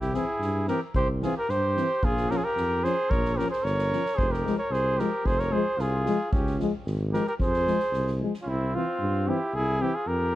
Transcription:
Already playing: tuba C2, trumpet E4, flugelhorn G4
0.01 snare
0.13 euphonium E3, french horn C4, trumpet E4, flugelhorn G#4, snare
0.40 tuba G2, snare
0.67 euphonium E3, french horn C4, trumpet G4, flugelhorn A#4, snare
0.94 tuba C2, trumpet G4, flugelhorn C5, kick
1.22 euphonium E3, french horn C4, trumpet F4, flugelhorn G#4, snare
1.37 trumpet G4, flugelhorn A#4
1.49 tuba G2, trumpet G4, flugelhorn C5, snare
1.76 euphonium E3, french horn C4, snare
2.02 tuba A#1, trumpet F4, flugelhorn G#4, kick
2.17 snare
2.29 euphonium F3, french horn C#4, trumpet G4, flugelhorn A#4, snare
2.36 trumpet F4, flugelhorn G#4
2.44 trumpet G4, flugelhorn A#4
2.56 tuba F2, snare
2.84 euphonium F3, french horn C#4, trumpet G#4, flugelhorn C5, snare
3.10 tuba A#1, trumpet A#4, flugelhorn C#5, kick
3.25 snare
3.36 euphonium F3, french horn C#4, trumpet G4, flugelhorn A#4, snare
3.49 trumpet G#4, flugelhorn C5, snare
3.62 tuba G1, trumpet A#4, flugelhorn C#5, snare
3.78 snare
3.91 euphonium F3, french horn C#4, snare
4.06 snare
4.15 tuba F1, trumpet G#4, flugelhorn C5, kick
4.29 trumpet G4, flugelhorn A#4
4.33 snare
4.45 euphonium F3, french horn G#3, snare
4.58 trumpet A#4, flugelhorn C#5
4.71 tuba C2, trumpet G#4, flugelhorn C5, snare
4.97 euphonium F3, french horn G#3, trumpet G4, flugelhorn A#4, snare
5.24 tuba F1, trumpet G#4, flugelhorn C5, kick
5.39 trumpet A#4, flugelhorn C#5, snare
5.52 euphonium F3, french horn G#3, trumpet G#4, flugelhorn C5
5.78 tuba C2, trumpet F4, flugelhorn G#4, snare
6.06 euphonium F3, french horn G#3, snare
6.31 tuba C#2, trumpet C#4, flugelhorn G4, kick
6.46 snare
6.59 euphonium F3, french horn G#3, snare
6.86 tuba G#1, snare
7.12 euphonium F3, french horn G#3, trumpet G4, flugelhorn A#4, snare
7.27 trumpet G4, flugelhorn A#4
7.39 tuba F2, trumpet G#4, flugelhorn C5, kick
7.53 snare
7.67 euphonium F3, french horn G#3, snare
7.79 snare
7.92 tuba C2, snare
8.07 snare
8.21 euphonium F3, french horn G#3
8.33 snare
8.41 trumpet C#4, flugelhorn F4
8.46 tuba C2, trumpet C4, flugelhorn E4
8.74 euphonium E3, french horn C4, trumpet C4, flugelhorn F4
9.00 tuba G2
9.27 euphonium E3, french horn C4, trumpet E4, flugelhorn G4
9.54 tuba C2, trumpet E4, flugelhorn G#4
9.81 euphonium E3, french horn C4, trumpet E4, flugelhorn G4
9.94 trumpet F4, flugelhorn G#4
10.07 tuba F2, trumpet G4, flugelhorn A#4

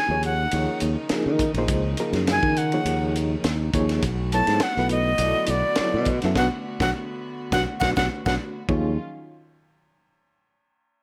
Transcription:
Already playing: string section C#3 D#3 F3 D#4, flute G#5
0.09 fingered electric bass D#2, reed electric piano F3 A#3 D#4 G#4 C#5
0.23 flute F#5, hi-hat pedal, ride
0.51 fingered electric bass D#2, reed electric piano F3 A#3 D#4 G#4 C#5, hi-hat pedal, ride
0.80 fingered electric bass D#2, hi-hat pedal, ride
1.09 reed electric piano F3 A#3 D#4 G#4 A#4, muted fingered electric bass stroke, snare, hi-hat pedal, ride
1.26 fingered electric bass D#3
1.39 kick, hi-hat pedal, ride
1.54 fingered electric bass A#1, reed electric piano A#3 D#4 C5, ride
1.58 reed electric piano F3 G#4
1.68 fingered electric bass C#2, kick, hi-hat pedal, ride
1.97 reed electric piano F3 A#3 D#4 G#4 A#4, hi-hat pedal, ride
2.13 fingered electric bass F#2, snare, ride
2.27 snare, hi-hat pedal, ride
2.32 flute G#5
2.43 fingered electric bass D#3, kick
2.56 flute F#5, hi-hat pedal, ride
2.72 reed electric piano F3 A#3 D#4 G#4 C#5, ride
2.85 fingered electric bass D#2, hi-hat pedal, ride
3.15 hi-hat pedal, ride
3.44 fingered electric bass D#2, snare, hi-hat pedal, ride
3.73 fingered electric bass D#2, reed electric piano F3 A#3 D#4 G#4 C#5, kick, hi-hat pedal, ride
3.89 snare, ride
4.02 fingered electric bass B1, string section D3 A3 B3 F#4, kick, hi-hat pedal, ride
4.32 reed electric piano F#3 B3 E4 A4 C#5, flute A5, hi-hat pedal, ride
4.47 fingered electric bass G#2, snare, ride
4.60 flute F#5, snare, hi-hat pedal, ride
4.76 fingered electric bass B1, reed electric piano F#3 B3 E4 A4 B4, snare
4.89 flute D#5, hi-hat pedal, ride
5.18 fingered electric bass B1, reed electric piano F#3 B3 A4 D5, hi-hat pedal, ride
5.22 reed electric piano E4
5.46 fingered electric bass B1, flute D5, hi-hat pedal, ride
5.75 muted fingered electric bass stroke, snare, hi-hat pedal, ride
5.80 reed electric piano F#3 B3 E4 A4 C#5
5.94 fingered electric bass B2
6.05 kick, hi-hat pedal, ride
6.22 fingered electric bass F#2, reed electric piano F#3 B3 E4 A4 E5, snare, ride
6.35 fingered electric bass B1, reed electric piano B3 D4 F#4, flute F#5, kick, snare
6.80 fingered electric bass B1, reed electric piano B3 D4 F#4, flute F#5, kick, snare
7.52 fingered electric bass B1, reed electric piano B3 D4 F#4, flute F#5, kick, snare
7.80 fingered electric bass B1, reed electric piano B3 D4 F#4, flute F#5, kick, snare
7.96 fingered electric bass B1, reed electric piano B3 D4 F#4, flute F#5, kick, snare
8.26 fingered electric bass B1, reed electric piano B3 D4 F#4, flute F#5, kick, snare
8.69 fingered electric bass D#2, string section D#3 F#3 C#4 F4, reed electric piano F3 A#3 D#4 G#4 C#5, kick

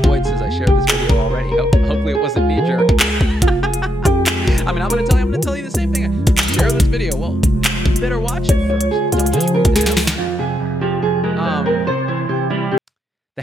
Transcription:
0.04 808-style bass F1, nylon-string guitar F4, kick
0.25 nylon-string guitar G#4
0.46 808-style bass F2
0.67 808-style bass F1, nylon-string guitar G4, kick
0.88 nylon-string guitar G#4, clap
1.09 808-style bass F1, nylon-string guitar A#4, kick
1.30 nylon-string guitar C5
1.52 nylon-string guitar A#4
1.73 808-style bass C#2, nylon-string guitar C#5, kick
1.94 nylon-string guitar C#5
2.15 nylon-string guitar G#4
2.36 808-style bass C#2, nylon-string guitar F4
2.57 808-style bass F3, nylon-string guitar G#4
2.78 nylon-string guitar A#4
2.89 808-style bass C#2, kick
3.00 nylon-string guitar G#4, clap
3.21 808-style bass C#2, kick
3.42 808-style bass F1, ambient pad C3 F3 G#3 F4, nylon-string guitar F4, kick, closed hi-hat
3.63 nylon-string guitar G#4
3.74 closed hi-hat
4.05 808-style bass F2, nylon-string guitar G4, kick, closed hi-hat
4.26 clap, closed hi-hat
4.48 808-style bass E1, nylon-string guitar A#4, kick
4.58 closed hi-hat
4.69 nylon-string guitar C5
4.90 nylon-string guitar A#4, closed hi-hat
5.11 808-style bass C2, ambient pad E3 G3 E4, kick, closed hi-hat
5.32 808-style bass E3
5.43 808-style bass C2, closed hi-hat
5.74 808-style bass C2, closed hi-hat
5.95 closed hi-hat
6.17 808-style bass G2
6.27 808-style bass C2, kick, closed hi-hat
6.38 clap, closed hi-hat
6.43 closed hi-hat
6.48 808-style bass G2, closed hi-hat
6.54 closed hi-hat
6.59 808-style bass C3, kick, closed hi-hat
6.70 closed hi-hat
6.80 808-style bass F1, ambient pad F3 G#3 F4, kick, closed hi-hat
7.12 closed hi-hat
7.22 808-style bass F2
7.43 808-style bass F1, kick, closed hi-hat
7.64 clap, closed hi-hat
7.86 808-style bass F1, kick
7.96 closed hi-hat
8.28 closed hi-hat
8.49 808-style bass C#2, ambient pad C#3 F4, nylon-string guitar C#5, kick, closed hi-hat
8.70 nylon-string guitar C#5
8.81 closed hi-hat
8.91 nylon-string guitar G#4
9.12 808-style bass C#2, nylon-string guitar F4, closed hi-hat
9.19 closed hi-hat
9.26 closed hi-hat
9.33 808-style bass F3, nylon-string guitar G#4, closed hi-hat
9.41 closed hi-hat
9.48 closed hi-hat
9.54 nylon-string guitar A#4
9.65 808-style bass C#2, kick, closed hi-hat
9.76 nylon-string guitar G#4, snare, closed hi-hat
9.81 closed hi-hat
9.86 snare, closed hi-hat
9.92 closed hi-hat
9.97 snare, open hi-hat
10.07 snare, closed hi-hat
10.18 clean electric guitar F2, nylon-string guitar F4
10.39 clean electric guitar C3, nylon-string guitar G#4
10.60 clean electric guitar F2
10.81 clean electric guitar F3, nylon-string guitar G4
11.02 clean electric guitar F2, nylon-string guitar G#4
11.24 clean electric guitar G#3, nylon-string guitar A#4
11.45 clean electric guitar F2, nylon-string guitar C5
11.66 clean electric guitar C4, nylon-string guitar A#4
11.87 clean electric guitar C3, nylon-string guitar C5
12.08 clean electric guitar E3, nylon-string guitar C5
12.29 clean electric guitar C3, nylon-string guitar G4
12.50 clean electric guitar G3, nylon-string guitar E4
12.71 clean electric guitar C3, nylon-string guitar G4

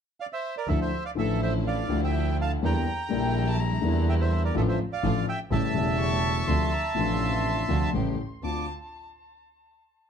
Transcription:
0.20 bandoneon D5 F5
0.33 bandoneon C5 E5
0.57 bandoneon A#4 D5
0.67 double bass D2, grand piano D2 D3 F3 A3 E4, string section F3 D4 E4, bandoneon A4 E5
0.81 bandoneon C5 E5
1.05 bandoneon D5 F5
1.15 grand piano A1 A2 D3 F3 A3 E4, double bass A1, string section F3 D4 E4, bandoneon E5
1.19 bandoneon A4
1.42 bandoneon C5 E5
1.67 bandoneon D5 F5
1.89 double bass D2, grand piano D2 D3 F3 A3 E4, string section F3 D4 E4
2.04 bandoneon E5 G5
2.41 bandoneon F5 A5
2.62 grand piano E2 D3 E3 G3 A#3 E4, double bass E2, string section G3 D4 E4, bandoneon G5 A#5
3.09 grand piano A#1 A#2 D3 G3 A#3, double bass A#1, string section G3 D4 E4, violin G5
3.13 grand piano E4
3.48 violin A5
3.60 violin A#5
3.81 grand piano E2 D3 E3 G3 A#3, double bass E2, string section G3 D4 E4
3.85 grand piano E4
4.09 bandoneon E5 G5
4.21 bandoneon C5 E5
4.45 bandoneon A#4 D5
4.54 grand piano A1 A2 D3 F3 A3 F4, double bass A1, string section A3 D4 F4, bandoneon A4 E5
4.68 bandoneon C5 E5
4.93 bandoneon D5 F5
5.03 grand piano A1 A2 D3 F3 A3 F4, double bass A1, string section A3 D4 F4
5.28 bandoneon E5 G5
5.51 double bass A1, grand piano A1 A2 C#3 G3 A3 E4, string section A3 C#4 G4, bandoneon E5 A5
5.73 grand piano E1 E2 C#3 G3 A3, double bass E1, string section A3 C#4 G4
5.78 grand piano E4
6.00 violin C#6
6.47 double bass D2, grand piano D2 C3 D3 F3 A3 D4, string section C4 D4 F4, violin C6
6.73 violin A#5
6.95 double bass A1, grand piano A1 A2 C3 F3 A3, string section C4 D4 F4, violin C6
6.99 grand piano D4
7.69 grand piano D2 C3 D3 F3 A3 D4, double bass D2, string section C4 D4 F4
7.93 double bass A1, grand piano A1 A2 C#3 G3 A3 E4, string section A3 C#4 G4
8.42 double bass D2, grand piano D2 C4 D4 F4, string section C4 D4 F4, violin A5, bandoneon D6

